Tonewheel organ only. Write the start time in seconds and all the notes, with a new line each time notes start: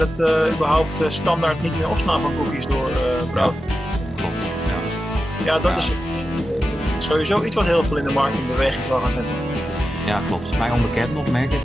0.05 E4
0.27 G#3 B3 E4
1.99 G#3 B3 E4
2.23 F#4
2.72 E4
3.29 G#4
3.63 F#4
3.95 E4
4.18 G#3 B3 E4
4.45 B4
4.68 A4
5.15 G#4
5.39 G#3 B3 E4
5.65 E4
6.62 G#3 B3 E4
6.89 G#4
7.36 B4
7.60 G#4
7.84 E3 G#3 B3 E4
8.35 A4
8.83 B4
9.33 C#5
9.57 B4
10.04 G#3 B3 E4
10.55 A4
10.78 G#3 B3 E4 B4
11.04 C#5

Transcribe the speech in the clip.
het eh, überhaupt eh, standaard niet meer opslaan van cookies door eh browser. Ja, klopt. Ja. Ja, dat is eh, sowieso iets wat heel veel in de markt in beweging zal gaan zetten. Ja, klopt. Vrij onbekend nog, merk ik.